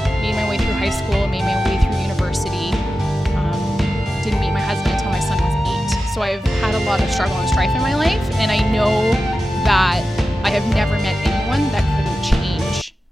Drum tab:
CC |--------|--------|------x-|x-------|
RD |--------|--------|--------|--x-x-x-|
HH |xoxoxoxo|xoxoxoxo|xoxoxo--|-opopopo|
SD |--o---o-|--o---o-|--o-----|--o---o-|
BD |o-o-o-o-|o-o-o-o-|o-o-o-o-|o-o-o-o-|

CC |--------|--------|
RD |x-x-x-x-|x-x-x-x-|
HH |-opopopo|po-opopo|
SD |--o---o-|--o---o-|
BD |o-o-o-o-|o-o-o-o-|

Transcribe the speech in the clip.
made my way through high school, made my way through university. Um, didn't meet my husband until my son was eight. So I've had a lot of struggle and strife in my life. And I know that I have never met anyone that couldn't change